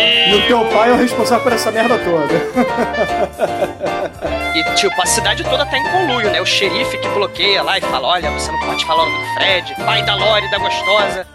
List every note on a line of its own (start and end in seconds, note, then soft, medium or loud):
0.00 0.14 E1 medium
0.00 0.16 E5 medium
0.16 0.32 G5 medium
0.28 0.92 D2 medium
0.28 0.51 D3 medium
0.28 0.52 A3 medium
0.28 0.52 C4 medium
0.28 0.52 F#4 medium
0.28 0.52 A4 medium
0.28 0.55 F#5 medium
0.55 0.73 G5 medium
0.70 0.81 D3 medium
0.70 0.81 A3 medium
0.70 0.82 C4 loud
0.70 0.82 F#4 medium
0.70 0.81 A4 medium
0.70 0.85 F#5 medium
0.84 0.99 D#5 medium
0.97 1.12 D5 medium
1.09 1.72 A1 medium
1.09 1.31 D3 medium
1.09 1.32 A3 medium
1.09 1.32 C4 medium
1.09 1.31 F#4 medium
1.09 1.32 A4 medium
1.09 1.35 C5 medium
1.33 1.50 C#5 medium
1.48 1.61 D3 medium
1.48 1.61 A3 medium
1.48 1.61 C4 medium
1.48 1.61 F#4 medium
1.48 1.61 A4 loud
1.48 1.73 D5 medium
1.74 1.90 D#5 medium
1.87 2.51 G1 medium
1.87 2.10 D3 medium
1.87 2.11 F3 medium
1.87 2.11 A#3 medium
1.87 2.11 D4 medium
1.87 2.11 G4 medium
1.87 2.13 D5 medium
2.14 2.30 A#4 medium
2.28 2.40 D3 medium
2.28 2.40 F3 medium
2.28 2.40 A#3 medium
2.28 2.40 D4 medium
2.28 2.40 G4 medium
2.28 2.51 A4 medium
2.52 2.69 C5 medium
2.66 3.30 D2 medium
2.66 2.89 D3 medium
2.66 2.89 F3 medium
2.66 2.90 A#3 medium
2.66 2.90 D4 medium
2.66 2.90 G4 medium
2.66 2.92 A#4 medium
2.93 3.02 D5 medium
3.08 3.19 D3 medium
3.08 3.19 F3 medium
3.08 3.19 A#3 medium
3.08 3.19 D4 medium
3.08 3.19 G4 medium
3.45 4.09 G1 medium
3.45 3.68 D3 medium
3.45 3.68 F3 medium
3.45 3.68 A#3 medium
3.45 3.68 D4 medium
3.45 3.68 G4 medium
3.86 3.97 D3 medium
3.86 3.98 F3 medium
3.86 3.98 A#3 medium
3.86 3.98 D4 medium
3.86 3.98 G4 medium
4.24 4.88 D2 medium
4.24 4.47 D3 medium
4.24 4.47 F3 medium
4.24 4.47 A#3 medium
4.24 4.47 D4 medium
4.24 4.48 G4 medium
4.24 4.93 F5 medium
4.66 4.77 D3 medium
4.66 4.77 F3 medium
4.66 4.77 A#3 medium
4.66 4.77 D4 medium
4.66 4.77 G4 medium
4.92 5.07 A5 medium
5.04 5.67 C2 medium
5.04 5.26 C3 medium
5.04 5.26 G3 medium
5.04 5.26 A#3 medium
5.04 5.26 D#4 medium
5.04 5.26 G4 medium
5.04 5.29 A#5 medium
5.30 5.46 D5 medium
5.44 5.55 C3 medium
5.44 5.56 G3 medium
5.44 5.56 A#3 medium
5.44 5.56 D#4 medium
5.44 5.56 G4 medium
5.44 5.69 G5 medium
5.70 5.86 A#5 loud
5.83 6.17 C2 medium
5.83 6.05 C3 medium
5.83 6.05 G3 medium
5.83 6.06 A#3 medium
5.83 6.06 D#4 medium
5.83 6.06 G4 medium
5.83 6.12 A5 medium
6.11 6.27 F5 medium
6.23 6.57 A#1 medium
6.23 6.35 C3 medium
6.23 6.35 G3 medium
6.23 6.35 A#3 medium
6.23 6.35 D#4 medium
6.23 6.35 G4 medium
6.23 6.52 D5 medium
6.50 7.43 C5 medium
6.62 7.26 A1 medium
6.62 6.84 E3 medium
6.62 6.85 G3 medium
6.62 6.84 C4 medium
6.62 6.85 E4 medium
6.62 6.85 A4 medium
7.03 7.14 E3 medium
7.03 7.14 G3 medium
7.03 7.14 C4 medium
7.03 7.14 E4 medium
7.03 7.15 A4 loud
7.42 8.06 E2 medium
7.42 7.63 E3 medium
7.42 7.64 G3 medium
7.42 7.64 C4 medium
7.42 7.64 E4 medium
7.42 7.64 A4 medium
7.82 7.93 E3 medium
7.82 7.93 G3 medium
7.82 7.93 C4 medium
7.82 7.93 E4 medium
7.82 7.94 A4 medium
8.21 8.84 D2 medium
8.21 8.43 D3 medium
8.21 8.43 A3 medium
8.21 8.43 C4 medium
8.21 8.43 F#4 medium
8.21 8.44 A4 medium
8.21 8.45 F#5 medium
8.47 8.62 A#5 medium
8.61 8.72 D3 medium
8.61 8.72 A3 medium
8.61 8.73 C4 medium
8.61 8.72 F#4 medium
8.61 8.73 A4 medium
8.61 8.86 D6 medium
8.86 9.03 B5 medium
8.99 9.63 A1 medium
8.99 9.21 D3 medium
8.99 9.22 A3 medium
8.99 9.22 C4 medium
8.99 9.22 F#4 medium
8.99 9.22 A4 medium
8.99 9.25 C6 loud
9.26 9.42 A#5 medium
9.40 9.51 D3 medium
9.40 9.51 A3 medium
9.40 9.51 C4 medium
9.40 9.51 F#4 medium
9.40 9.52 A4 medium
9.40 9.65 A5 medium
9.65 9.81 G5 medium
9.78 10.41 C2 medium
9.78 10.00 C3 medium
9.78 10.01 G3 medium
9.78 10.01 A#3 medium
9.78 10.01 D#4 medium
9.78 10.01 G4 medium
9.78 10.20 F5 medium
10.18 10.30 C3 medium
10.18 10.30 G3 medium
10.18 10.30 A#3 medium
10.18 10.31 D#4 medium
10.18 10.31 G4 medium
10.18 10.43 C6 loud
10.44 10.59 A5 medium
10.57 11.18 G1 medium
10.57 10.80 C3 medium
10.57 10.80 G3 medium
10.57 10.80 A#3 medium
10.57 10.80 D#4 medium
10.57 10.80 G4 medium
10.57 10.82 A#5 medium
10.82 11.00 C6 medium
10.98 11.09 C3 medium
10.98 11.09 G3 medium
10.98 11.10 A#3 medium
10.98 11.10 D#4 medium
10.98 11.10 G4 medium
10.98 11.18 A5 medium